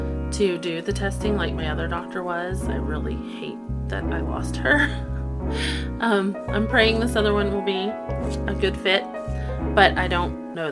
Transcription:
Already playing: C#2 F#3 B3 C#4 D#4 A#4
0.90 B1
1.21 F#3 B3
1.25 C#2 C#4 E4 G#4
1.61 C#2
2.51 C2
2.60 F#3 A#3 B3
2.65 C#2 D#4 G#4
2.71 C4
3.69 C2
4.01 C#2 E3 B3
4.05 C#4 D#4 G#4
4.38 B1
4.73 B1
5.08 C2
5.40 C#2 F#3 B3 C#4
5.46 D#4 A4
5.54 A#4
6.34 D#5
6.48 B1 C#5
6.70 B4
6.79 C#2 F#3 B3
6.84 C#4 E4 G#4
7.18 C#2 C#5
7.40 E5
7.54 G#5
7.75 F#5
7.88 E5
8.09 C2 C#5
8.18 F#3 A#3 C4
8.23 C#2 D#4 G#4
8.93 F#5
9.14 D#5
9.28 C2
9.49 C5
9.59 C#2 E3 B3
9.63 C#4 D#4
9.67 G#4
9.97 C#2

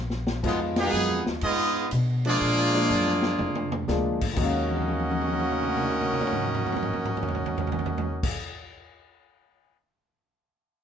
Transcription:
Already playing: A#1
0.10 snare
0.27 snare
0.43 F2 G#2 B2 F3 G#3 B3 D#4 F4, kick, crash
0.76 B2 D#3 G#3 B3 D#4 G#4, snare, ride
0.93 F#2, hi-hat pedal
1.09 F2
1.26 D#2, snare
1.41 G#2 G#3 B3 D#4 F4 G#4 D#5, ride
1.91 B2, hi-hat pedal, ride
2.25 F3 G#3 A#3 D4 F4 G#4 D5, ride
2.41 A#2, ride
2.74 F3 G#3 A#3 D4 F4
2.90 F#2, hi-hat pedal
3.07 snare
3.22 snare
3.39 F2, mid tom
3.55 mid tom
3.72 mid tom
3.88 D2 F3 G#3 A#3 D4 G#4, snare, hi-hat pedal
4.21 kick, crash
4.31 D#2 D#3
4.36 D#2 D#3 F#3 G#3 A#3 C#4 F#4 A#4 D#5, kick, crash
4.41 C#4 F5
4.70 high tom
4.76 high tom
4.82 high tom
4.88 high tom
4.99 high tom
5.11 high tom
5.21 high tom
5.27 high tom
5.32 high tom
5.40 high tom
5.51 mid tom
5.63 mid tom
5.71 mid tom
5.76 mid tom
5.82 mid tom
5.90 mid tom
6.02 mid tom
6.13 mid tom
6.21 mid tom
6.27 mid tom
6.33 mid tom
6.42 mid tom
6.55 mid tom
6.66 mid tom
6.72 mid tom
6.76 mid tom
6.82 mid tom
6.93 mid tom
7.05 mid tom
7.17 mid tom
7.22 floor tom
7.28 floor tom
7.35 floor tom
7.46 floor tom
7.58 floor tom
7.67 floor tom
7.72 floor tom
7.79 floor tom
7.86 floor tom
7.98 floor tom
8.23 kick, crash

